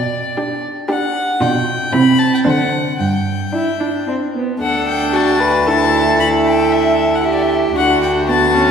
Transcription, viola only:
0, 0, Header, 1, 2, 480
1, 0, Start_track
1, 0, Key_signature, 1, "major"
1, 0, Tempo, 518583
1, 1302, Time_signature, 3, 2, 24, 8
1, 2267, Tempo, 539568
1, 4187, Tempo, 523560
1, 4188, Key_signature, 2, "major"
1, 7947, End_track
2, 0, Start_track
2, 0, Title_t, "Viola"
2, 0, Program_c, 0, 41
2, 345, Note_on_c, 0, 62, 50
2, 700, Note_off_c, 0, 62, 0
2, 824, Note_on_c, 0, 62, 59
2, 1180, Note_off_c, 0, 62, 0
2, 1298, Note_on_c, 0, 62, 68
2, 1657, Note_off_c, 0, 62, 0
2, 1784, Note_on_c, 0, 60, 61
2, 2143, Note_off_c, 0, 60, 0
2, 2259, Note_on_c, 0, 60, 66
2, 2618, Note_off_c, 0, 60, 0
2, 3225, Note_on_c, 0, 64, 62
2, 3470, Note_on_c, 0, 62, 50
2, 3484, Note_off_c, 0, 64, 0
2, 3707, Note_off_c, 0, 62, 0
2, 3713, Note_on_c, 0, 60, 53
2, 3784, Note_off_c, 0, 60, 0
2, 3955, Note_on_c, 0, 59, 46
2, 4186, Note_off_c, 0, 59, 0
2, 4194, Note_on_c, 0, 62, 66
2, 5158, Note_on_c, 0, 64, 59
2, 5172, Note_off_c, 0, 62, 0
2, 5631, Note_off_c, 0, 64, 0
2, 5636, Note_on_c, 0, 64, 65
2, 7048, Note_off_c, 0, 64, 0
2, 7077, Note_on_c, 0, 62, 65
2, 7553, Note_on_c, 0, 59, 62
2, 7567, Note_off_c, 0, 62, 0
2, 7793, Note_on_c, 0, 61, 69
2, 7807, Note_off_c, 0, 59, 0
2, 7947, Note_off_c, 0, 61, 0
2, 7947, End_track
0, 0, End_of_file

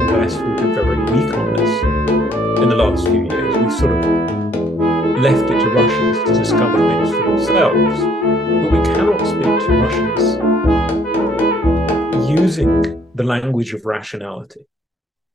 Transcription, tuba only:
0, 0, Header, 1, 2, 480
1, 0, Start_track
1, 0, Tempo, 492611
1, 816, Time_signature, 2, 2, 24, 8
1, 7053, Tempo, 487013
1, 13575, End_track
2, 0, Start_track
2, 0, Title_t, "Tuba"
2, 0, Program_c, 0, 58
2, 0, Note_on_c, 0, 41, 96
2, 342, Note_on_c, 0, 36, 86
2, 356, Note_off_c, 0, 41, 0
2, 605, Note_off_c, 0, 36, 0
2, 826, Note_on_c, 0, 38, 87
2, 1309, Note_on_c, 0, 33, 89
2, 1324, Note_off_c, 0, 38, 0
2, 1570, Note_off_c, 0, 33, 0
2, 1775, Note_on_c, 0, 38, 105
2, 2255, Note_on_c, 0, 33, 89
2, 2269, Note_off_c, 0, 38, 0
2, 2521, Note_off_c, 0, 33, 0
2, 2744, Note_on_c, 0, 41, 94
2, 3218, Note_on_c, 0, 36, 94
2, 3233, Note_off_c, 0, 41, 0
2, 3483, Note_off_c, 0, 36, 0
2, 3703, Note_on_c, 0, 40, 90
2, 4173, Note_off_c, 0, 40, 0
2, 4178, Note_on_c, 0, 44, 78
2, 4395, Note_off_c, 0, 44, 0
2, 4413, Note_on_c, 0, 40, 79
2, 4632, Note_off_c, 0, 40, 0
2, 4671, Note_on_c, 0, 40, 81
2, 4931, Note_off_c, 0, 40, 0
2, 5138, Note_on_c, 0, 35, 82
2, 5402, Note_off_c, 0, 35, 0
2, 5619, Note_on_c, 0, 38, 84
2, 5881, Note_off_c, 0, 38, 0
2, 6106, Note_on_c, 0, 33, 99
2, 6366, Note_off_c, 0, 33, 0
2, 6589, Note_on_c, 0, 40, 94
2, 6847, Note_off_c, 0, 40, 0
2, 7060, Note_on_c, 0, 35, 91
2, 7323, Note_off_c, 0, 35, 0
2, 7542, Note_on_c, 0, 38, 107
2, 7805, Note_off_c, 0, 38, 0
2, 8024, Note_on_c, 0, 38, 82
2, 8237, Note_off_c, 0, 38, 0
2, 8260, Note_on_c, 0, 40, 82
2, 8474, Note_off_c, 0, 40, 0
2, 8502, Note_on_c, 0, 40, 95
2, 8765, Note_off_c, 0, 40, 0
2, 8973, Note_on_c, 0, 40, 77
2, 9239, Note_off_c, 0, 40, 0
2, 9447, Note_on_c, 0, 38, 80
2, 9715, Note_off_c, 0, 38, 0
2, 9929, Note_on_c, 0, 35, 90
2, 10196, Note_off_c, 0, 35, 0
2, 10399, Note_on_c, 0, 40, 94
2, 10668, Note_off_c, 0, 40, 0
2, 10899, Note_on_c, 0, 35, 90
2, 11163, Note_off_c, 0, 35, 0
2, 11371, Note_on_c, 0, 40, 94
2, 11637, Note_off_c, 0, 40, 0
2, 11853, Note_on_c, 0, 35, 79
2, 12118, Note_off_c, 0, 35, 0
2, 12339, Note_on_c, 0, 40, 90
2, 12561, Note_off_c, 0, 40, 0
2, 13575, End_track
0, 0, End_of_file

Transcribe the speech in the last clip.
the West, we've been very weak on this in the last few years. We've sort of left it to Russians to discover things for themselves. But we cannot speak to Russians using the language of rationality.